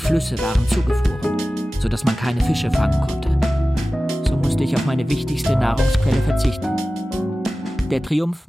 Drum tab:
HH |x-o-x-xxxxx-x-x-|xxx-x-x-x-x-x-xx|x-o-x-xxxxx-x-x-|
SD |----o-------oo--|----o-o-----o---|----o-------oo--|
BD |---o--o-------o-|o--------o------|---o--o-------o-|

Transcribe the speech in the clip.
Flüsse waren zugefroren, so dass man keine Fische fangen konnte. So musste ich auf meine wichtigste Nahrungsquelle verzichten. Der Triumph